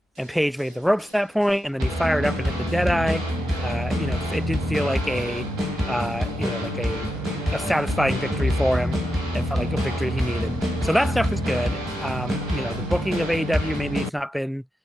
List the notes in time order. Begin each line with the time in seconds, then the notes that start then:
0.15 closed hi-hat
0.57 closed hi-hat
0.99 closed hi-hat
1.41 closed hi-hat
1.81 E1 E2 B2 E3, kick, closed hi-hat
2.03 E1 E2 B2, closed hi-hat
2.23 E1 E2 B2, snare, closed hi-hat
2.44 E1 E2 B2 E3, kick, closed hi-hat
2.66 E1 E2 B2, closed hi-hat
2.86 E1 E2 B2, kick, closed hi-hat
3.07 E1 E2 B2 E3, snare, closed hi-hat
3.29 E1 E2 B2, closed hi-hat
3.49 E1 E2 B2 E3, kick, closed hi-hat
3.70 E1 E2 B2, closed hi-hat
3.90 E1 E2 B2, snare, closed hi-hat
4.12 E1 E2 B2 E3, kick, closed hi-hat
4.32 E1 E2 B2, closed hi-hat
4.53 E1 E2 B2, kick, closed hi-hat
4.74 F#1 E2 B2 E3, snare, closed hi-hat
4.96 G1 G2 D3 G3, kick, closed hi-hat
5.16 G1 G2 D3 G3, closed hi-hat
5.38 G1 G2 D3, closed hi-hat
5.58 G1 G2 D3, snare, closed hi-hat
5.79 G1 G2 D3 G3, kick, closed hi-hat
6.00 G1 G2 D3, closed hi-hat
6.21 G1 G2 D3, kick, closed hi-hat
6.40 G1 G2 D3 G3, snare, closed hi-hat
6.62 G1 G2 D3, closed hi-hat
6.84 G1 G2 D3 G3, kick, closed hi-hat
7.04 G1 G2 D3, closed hi-hat
7.25 G1 G2 D3, snare, closed hi-hat
7.46 G1 G2 D3 G3, kick, closed hi-hat
7.66 G1 G2 D3, closed hi-hat
7.78 snare
7.87 G1 G2 D3, kick, closed hi-hat
8.08 G1 G2 D3 G3, snare, closed hi-hat
8.30 G1 G2 D3, snare
8.40 floor tom
8.50 E1 E2 B2 E3, kick, closed hi-hat
8.71 E1 E2 B2, closed hi-hat
8.93 E1 E2 B2, snare, closed hi-hat
9.14 E1 E2 B2 E3, kick, closed hi-hat
9.34 E1 E2 B2, closed hi-hat
9.56 E1 E2 B2, kick, closed hi-hat
9.77 E1 E2 B2 E3, snare, closed hi-hat
9.98 E1 E2 B2, closed hi-hat
10.19 E1 E2 B2 E3, kick, closed hi-hat
10.40 E1 E2 B2, closed hi-hat
10.61 E1 E2 B2, snare, closed hi-hat
10.82 E1 E2 B2 E3, kick, closed hi-hat
11.03 E1 E2 B2, closed hi-hat
11.24 E1 E2 B2, kick, closed hi-hat
11.45 E1 E2 B2 E3, snare, closed hi-hat
11.65 G1 G2 D3 G3, kick, closed hi-hat
11.87 G1 G2 D3 G3, closed hi-hat
12.08 G1 G2 D3, closed hi-hat
12.29 G1 G2 D3, snare, closed hi-hat
12.50 G1 G2 D3 G3, kick, closed hi-hat
12.70 G1 G2 D3, closed hi-hat
12.91 G1 G2 D3, kick, closed hi-hat
13.12 G1 G2 D3 G3, snare, closed hi-hat
13.33 G1 G2 D3, closed hi-hat
13.53 G1 G2 D3 G3, kick, closed hi-hat
13.74 G1 G2 D3, closed hi-hat
13.95 G1 G2 D3, snare, closed hi-hat